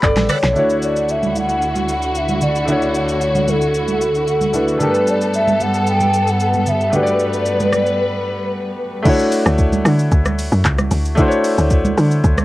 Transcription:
0.00 0.16 G1 loud
0.00 0.50 A3 medium
0.00 0.51 D4 medium
0.00 0.52 F#4 medium
0.00 0.53 G4 medium
0.00 0.58 A4 medium
0.00 0.32 A4 medium
0.00 0.57 B4 medium
0.00 0.52 D5 medium
0.00 0.58 B5 medium
0.00 kick medium
0.00 clap loud
0.00 shaker medium
0.16 0.29 A1 medium
0.16 snare medium
0.16 high conga medium
0.16 shaker medium
0.29 0.38 A4 medium
0.29 0.38 B4 medium
0.29 0.85 C#5 loud
0.29 0.38 F#5 medium
0.29 cross-stick medium
0.29 open hi-hat medium
0.29 low conga medium
0.29 shaker loud
0.43 0.55 B1 loud
0.43 snare medium
0.43 shaker soft
0.53 4.77 D2 medium
0.53 4.77 D3 medium
0.53 2.63 A3 medium
0.53 2.64 D4 medium
0.53 4.77 E4 medium
0.53 2.64 E4 medium
0.53 4.77 F#4 medium
0.53 low conga medium
0.53 shaker medium
0.58 2.65 F#4 medium
0.58 2.66 C#5 medium
0.70 shaker medium
0.82 1.12 D5 medium
0.82 shaker medium
0.96 shaker medium
1.09 1.38 E5 medium
1.09 shaker medium
1.23 high conga medium
1.23 shaker soft
1.35 1.89 F#5 loud
1.35 high conga medium
1.35 shaker medium
1.49 shaker soft
1.62 shaker medium
1.75 high conga medium
1.75 shaker medium
1.89 2.18 F#5 medium
1.89 shaker loud
2.02 shaker medium
2.15 2.42 E5 loud
2.15 shaker medium
2.29 high conga medium
2.29 shaker medium
2.41 2.97 D5 loud
2.41 low conga medium
2.41 shaker medium
2.56 shaker soft
2.65 4.49 A3 medium
2.65 4.50 D4 medium
2.65 4.51 E4 medium
2.65 low conga medium
2.65 shaker medium
2.70 4.51 F#4 medium
2.70 4.52 C#5 medium
2.82 shaker medium
2.95 3.51 C#5 loud
2.95 shaker medium
3.09 shaker medium
3.21 shaker medium
3.35 high conga medium
3.35 shaker soft
3.48 4.28 A4 loud
3.48 high conga medium
3.48 shaker medium
3.62 shaker soft
3.74 shaker medium
3.88 high conga medium
3.88 shaker medium
4.01 shaker medium
4.15 shaker medium
4.28 4.57 A4 medium
4.28 shaker medium
4.41 high conga medium
4.41 shaker medium
4.53 4.76 A3 soft
4.53 4.78 D4 soft
4.53 4.81 E4 soft
4.53 4.81 F#4 soft
4.53 4.79 A4 medium
4.53 5.10 B4 loud
4.53 low conga medium
4.53 shaker medium
4.68 shaker soft
4.78 9.02 G2 medium
4.78 9.02 G3 medium
4.78 6.88 A3 medium
4.78 9.02 B3 medium
4.78 6.88 D4 medium
4.78 6.91 A4 medium
4.78 6.89 A4 medium
4.78 low conga medium
4.78 shaker medium
4.83 6.90 G4 medium
4.83 4.89 A#4 medium
4.91 6.94 B4 medium
4.91 shaker medium
5.07 5.35 D5 loud
5.07 shaker medium
5.21 shaker medium
5.34 5.63 E5 loud
5.34 shaker medium
5.48 high conga medium
5.48 shaker soft
5.60 5.88 F#5 loud
5.60 high conga medium
5.60 shaker medium
5.74 shaker soft
5.87 6.31 G5 loud
5.87 shaker medium
6.00 high conga medium
6.00 shaker medium
6.14 shaker medium
6.27 6.69 F#5 loud
6.27 shaker medium
6.40 shaker medium
6.54 high conga medium
6.54 shaker medium
6.66 6.96 E5 loud
6.66 low conga medium
6.66 shaker loud
6.81 shaker soft
6.90 9.00 A3 medium
6.90 9.01 D4 medium
6.90 9.02 F#4 medium
6.90 9.03 B4 medium
6.90 low conga medium
6.90 shaker medium
6.95 9.02 G4 medium
6.95 7.02 B4 medium
6.95 8.80 D5 loud
7.03 9.06 D5 medium
7.03 shaker medium
7.19 shaker medium
7.33 shaker medium
7.46 shaker medium
7.60 high conga medium
7.60 shaker soft
7.73 cross-stick loud
7.73 high conga medium
7.73 shaker medium
7.86 shaker soft
9.02 11.12 A3 medium
9.02 11.13 D4 medium
9.02 11.14 E4 medium
9.02 kick loud
9.02 crash loud
9.02 low conga medium
9.02 shaker medium
9.08 11.15 F#4 medium
9.08 11.16 C#5 medium
9.19 shaker medium
9.32 open hi-hat medium
9.32 shaker loud
9.46 9.83 D2 loud
9.46 cross-stick medium
9.46 shaker medium
9.58 kick loud
9.58 shaker medium
9.72 high conga medium
9.72 shaker medium
9.85 10.10 D3 loud
9.85 cross-stick loud
9.85 open hi-hat soft
9.85 high conga medium
9.85 shaker medium
9.99 shaker medium
10.12 10.50 D2 loud
10.12 kick loud
10.12 shaker medium
10.25 cross-stick medium
10.25 high conga medium
10.25 shaker medium
10.39 open hi-hat medium
10.39 shaker loud
10.52 10.64 F#2 loud
10.52 shaker medium
10.65 10.90 C#2 loud
10.65 kick medium
10.65 clap loud
10.65 shaker medium
10.78 cross-stick medium
10.78 high conga medium
10.78 shaker medium
10.91 11.16 D2 medium
10.91 open hi-hat medium
10.91 low conga medium
10.91 shaker loud
11.05 shaker soft
11.15 12.44 A3 medium
11.15 12.44 D4 medium
11.15 12.44 E4 medium
11.15 kick loud
11.15 low conga medium
11.15 shaker medium
11.20 12.44 F#4 medium
11.20 11.26 C5 medium
11.28 12.44 C#5 medium
11.28 shaker medium
11.44 open hi-hat medium
11.44 shaker loud
11.58 11.95 D2 loud
11.58 shaker medium
11.70 kick loud
11.70 shaker medium
11.85 high conga medium
11.85 shaker medium
11.97 12.23 D3 loud
11.97 open hi-hat soft
11.97 high conga medium
11.97 shaker medium
12.11 shaker medium
12.24 12.44 D2 loud
12.24 kick loud
12.24 shaker medium
12.38 cross-stick medium
12.38 high conga medium
12.38 shaker medium

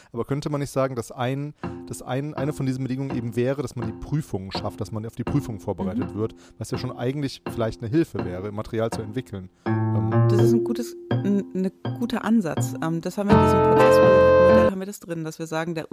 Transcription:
1.63 2.31 F2 medium
2.38 3.05 F2 medium
3.10 3.77 F2 medium
3.82 4.50 F2 medium
4.55 5.23 F2 medium
5.27 5.95 F2 medium
6.02 6.69 F2 medium
6.74 7.42 F2 medium
7.46 8.14 F2 medium
8.19 8.87 F2 medium
8.92 9.60 F2 medium
9.66 10.11 A2 medium
10.12 10.38 A#2 soft
10.39 11.07 C3 medium
11.11 11.79 C3 medium
11.85 12.53 C3 medium
12.57 13.25 C3 medium
13.29 14.62 F1 medium
13.29 13.98 F2 medium
13.29 14.49 A3 medium
13.29 13.76 D#4 medium
13.29 14.69 A4 medium
13.76 14.69 D#4 soft
13.76 13.86 G4 medium
13.76 13.88 A4 medium
13.76 14.69 C5 medium
14.03 14.69 F3 medium
14.49 14.69 A3 medium

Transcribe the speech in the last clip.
Aber könnte man nicht sagen, dass ein, dass ein, eine von diesen Bedingungen eben wäre, dass man die Prüfungen schafft, dass man auf die Prüfung vorbereitet mhm. wird, was ja schon eigentlich vielleicht eine Hilfe wäre, Material zu entwickeln. Ähm. Das ist ein gutes, eine guter Ansatz. Ähm, das haben wir in diesem Prozessmodell haben wir das drin, dass wir sagen, der